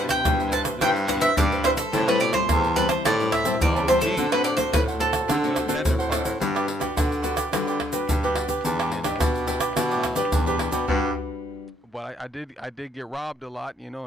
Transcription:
Already playing: G2 G3 D4 E4 B4 C5 E5
0.09 G5, pandeiro, tamborim, shaker, surdo
0.25 G2 G3 D4 E4 B4, pandeiro, tamborim, shaker, surdo
0.40 B4 C5 E5, pandeiro, shaker
0.51 E4 B4 C5 E5 A5, pandeiro, shaker
0.65 B4 C5 E5, pandeiro, tamborim, shaker, surdo
0.81 G2 G3 D4 E4 B4 C5 E5 G5, pandeiro, tamborim, shaker, surdo
0.96 pandeiro, shaker
1.08 D4 E4 B4 C5 E5 F#5, pandeiro, tamborim, shaker, surdo
1.21 E4 B4 C5 E5, pandeiro, shaker
1.37 G2 G3 D5, pandeiro, shaker, surdo
1.51 B4 C5 E5, pandeiro, shaker
1.64 D4 E4 B4 C5 E5, pandeiro, tamborim, shaker
1.77 A4 B4 C5 E5, pandeiro, shaker, surdo
1.93 A2 G3 C4 E4 G4 C5 E5 A5, pandeiro, shaker, surdo
2.08 G3 C4 E4 G4 B4 C5 E5 A5, pandeiro, tamborim, shaker
2.20 G4 C5 D5 E5, pandeiro
2.33 G3 C4 E4 C5, pandeiro, tamborim, shaker, surdo
2.49 E2 E3, pandeiro, tamborim, shaker, surdo
2.64 C5 E5 A5, pandeiro, shaker
2.76 G3 C4 E4 G4 B4 C5 E5 A5, pandeiro, shaker
2.89 C5 E5 A5, pandeiro, tamborim, shaker, surdo
3.05 A2 G4 C5 D5 E5 A5, pandeiro, tamborim, shaker, surdo
3.20 G3 C4 E4, pandeiro, shaker
3.32 G4 C5 E5 A5, pandeiro, tamborim, surdo
3.45 G3 C4 E4 G4 C5 E5 A5, pandeiro, shaker
3.61 E2 E3 D5, pandeiro, shaker, surdo
3.76 C5 E5 A5, pandeiro, shaker
3.87 G3 C4 E4 G4 C5 E5 A5, pandeiro, tamborim, shaker
4.01 A2 A4 C5 E5 A5, pandeiro, shaker, surdo
4.17 D3 A3 C4 D4 F#4 A4 C5 F#5, pandeiro, shaker, surdo
4.32 A3 C4 D4 F#4 A4 B4 C5 F#5, pandeiro, tamborim, shaker
4.44 D4 A4 C5 D5 F#5, pandeiro, shaker
4.57 A3 C4 F#4 C5, pandeiro, tamborim, shaker, surdo
4.73 A2 B4, pandeiro, tamborim, shaker, surdo
4.88 A4 C5 F#5, pandeiro, shaker
4.99 A3 C4 D4 F#4 A4 C5 F#5, pandeiro, shaker
5.12 A4 C5 F#5, pandeiro, tamborim, shaker, surdo
5.28 D3 D4 A4 C5 F#5, pandeiro, tamborim, shaker, surdo
5.43 A3 C4 F#4, pandeiro, shaker
5.55 D4 A4 C5 F#5, pandeiro, tamborim, shaker, surdo
5.68 A3 C4 D4 F#4 A4 C5 F#5, pandeiro, shaker
5.84 A2, pandeiro, shaker, surdo
5.99 A4 C5 F#5, pandeiro, shaker
6.10 A3 C4 D4 F#4 A4 C5 F#5, pandeiro, tamborim, shaker
6.23 A2 A4 C5 F#5, pandeiro, shaker, surdo
6.40 G2 G3 D4 F#4 G4 B4 D5, pandeiro, shaker, surdo
6.55 G4 B4 D5, pandeiro, tamborim, shaker
6.67 muted cavaquinho stroke, pandeiro
6.80 D4 F#4 G4 B4 D5, pandeiro, tamborim, shaker, surdo
6.96 D3 F#4 G4 B4 D5, pandeiro, tamborim, shaker, surdo
7.12 pandeiro, shaker
7.23 D4 F#4 G4 B4 D5, pandeiro, shaker
7.36 G4 B4 D5, pandeiro, tamborim, shaker, surdo
7.52 D3 G3 D4 F#4 G4 B4 D5, pandeiro, tamborim, shaker, surdo
7.67 G4 B4 D5, pandeiro, shaker
7.80 muted cavaquinho stroke, pandeiro, tamborim, surdo
7.92 D4 F#4 G4 B4 D5, pandeiro, shaker
8.08 G2 D3, pandeiro, shaker, surdo
8.23 D4 F#4 G4 B4 D5, pandeiro, shaker
8.35 F#4 G4 B4 D5, pandeiro, tamborim
8.48 D4 G4 B4 D5, pandeiro, shaker, surdo
8.64 E2 E3 E4 G4 B4 D5, pandeiro, shaker, surdo
8.79 G4 B4 D5, pandeiro, tamborim, shaker
8.91 muted cavaquinho stroke, pandeiro
9.03 D4 G4 B4 D5, pandeiro, tamborim, shaker, surdo
9.20 B2 E4 G4 B4 D5, pandeiro, tamborim, shaker, surdo
9.35 pandeiro, shaker
9.47 D4 E4 G4 B4 D5, pandeiro, shaker
9.60 G4 B4 D5, pandeiro, tamborim, shaker, surdo
9.76 B2 E3 D4 E4 G4 B4 D5, pandeiro, tamborim, shaker, surdo
9.90 G4 B4 D5, pandeiro, shaker
10.03 muted cavaquinho stroke, pandeiro, tamborim, shaker, surdo
10.15 D4 G4 B4 D5, pandeiro, shaker
10.32 E2 B2, pandeiro, shaker, surdo
10.46 D4 G4 B4 D5, pandeiro, shaker
10.58 E4 G4 B4 D5, pandeiro, tamborim
10.71 B2 D4 F#4 G4 B4 D5, pandeiro, shaker, surdo
10.88 G2 G3 D4 F#4 G4 B4 D5, surdo

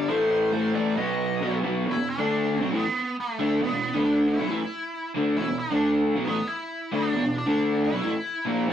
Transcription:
0.09 A2 E3 A3 C5
0.31 C5
0.52 A2 E3 A3
0.74 A2 E3 A3 D5
0.97 B2 F#3 B3 D#5
1.41 B2 F#3 B3
1.63 B2 F#3 B3
1.85 E2 B2
1.91 E4
1.96 E2 B2
2.10 D4
2.18 D3 A3 D4
2.60 B2 F#3 C4
2.71 A2 E3
2.76 B3
3.20 A3
3.39 D3 A3 D4
3.61 E2 B2 B3
3.73 E2 B2
3.93 D3 A3 D4
4.05 D4
4.28 E4
4.38 B2 F#3
4.49 A2 E3
5.15 D3 A3 D4
5.37 E2 B2 E4
5.48 E2 B2
5.59 D4
5.71 D3 A3 D4
6.16 B2 F#3
6.25 A2 E3 B3
6.47 E4
6.92 D3 A3 D4
7.13 E2 B2
7.25 E2 B2
7.38 D4
7.46 D3 A3 D4
7.84 E4
7.91 B2 F#3
8.02 A2 E3
8.46 A#2 F3 A#3
8.67 B2 F#3 B3

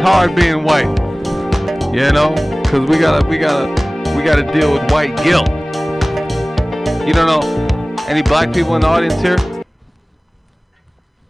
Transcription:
Already playing: F3 A#3 D4 G4
0.00 A#3 F4 G4
0.13 G1, open hi-hat, cowbell
0.27 A#3 F4 A4
0.41 kick, clap
0.68 F3 A#3 D4 F4 G4 A#4, muted fingered electric bass stroke, clap, open hi-hat, cowbell
0.84 G1
0.97 G1, kick
1.24 F3 A#3 D4 G4, open hi-hat
1.40 muted fingered electric bass stroke
1.52 G2 A#3 F4 G4, kick, clap
1.68 cowbell
1.81 F1, open hi-hat
2.08 G1 F3 A#3 D4 G4, muted clean electric guitar stroke, kick
2.24 A#3 F4 G4
2.37 G1, open hi-hat, cowbell
2.52 A#3 F4 A4
2.65 kick, clap
2.93 F3 A#3 D4 F4 G4, muted fingered electric bass stroke, open hi-hat
3.08 G1
3.21 G1, kick
3.49 F3 A#3 D4 G4, clap, open hi-hat
3.64 muted fingered electric bass stroke
3.77 G2 A#3 F4 G4, kick, clap
4.05 D#2 D4 D#4 G4, open hi-hat
4.33 D#2 D#3 A#3 G4 D5, kick
4.48 D4 D#4 G4
4.61 D#2, open hi-hat, cowbell
4.76 D4 D#4 G4
4.89 kick, clap
5.17 D#3 A#3 D4 D#4 G4 D5, muted fingered electric bass stroke, clap, open hi-hat, cowbell
5.32 D#2
5.46 D#2, kick
5.73 D#3 A#3 G4 D5, open hi-hat
5.88 muted fingered electric bass stroke
6.01 A#1 D4 D#4 G4, kick, clap
6.17 cowbell
6.30 A#1, open hi-hat
6.57 A#1 F3 A#3 D4 A4, muted clean electric guitar stroke, kick, cowbell
6.72 A#3 D4 A4
6.86 A#1, open hi-hat, cowbell
7.00 A#3 D4 A4
7.13 kick, clap
7.41 F3 A#3 D4 A4, muted fingered electric bass stroke, open hi-hat
7.57 A#1
7.69 A#1, kick
7.98 A5, clap, open hi-hat
8.13 G5
8.25 A#3 D4 A4 F5, kick, clap
8.41 A#2 D5
8.54 D2 C5, open hi-hat
8.68 A#2
8.81 G1 F3 A#3 D4 G4 A4, muted clean electric guitar stroke, kick, shaker
8.96 A#3 F4 G4, shaker
9.10 G1, open hi-hat, cowbell, shaker
9.24 A#3 F4 G4, shaker
9.38 kick, clap, shaker
9.53 shaker

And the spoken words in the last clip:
hard being white. You know, cause we gotta, we gotta, we gotta deal with white guilt. You don't know any black people in the audience here?